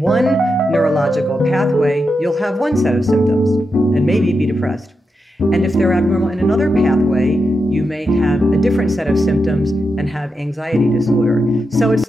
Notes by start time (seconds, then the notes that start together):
0.06 A2 G3 C4 C5
0.26 E5
0.39 F#5
0.60 E5
0.73 D5
1.06 C5
1.39 D3 F#3 C4 B4
1.74 A4
2.08 B4
2.72 G2 A3 B3 D4 F#4
3.06 G2 A3 B3 D4 A4
3.72 G2 A3 B3 D4 F#4
5.40 F2 G#3 C4 D#4 G4
5.73 F2 G#3 C4 D#4 F4
6.39 F2 G#3 C4 D#4 G4
6.73 E2 G#3 B3 D4 F#4
8.06 D#2 G3 A#3 D4 F4
8.39 D#2 G3 A#3 D4 G4
9.06 D#2 G3 A#3 D4 G4
10.72 B2 A3 C#4 D4 F4
11.06 B2 A3 C#4 D4 F4
11.73 B2 A3 C#4 D4 E4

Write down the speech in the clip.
one neurological pathway, you'll have one set of symptoms and maybe be depressed. And if they're abnormal in another pathway, you may have a different set of symptoms and have anxiety disorder. So it's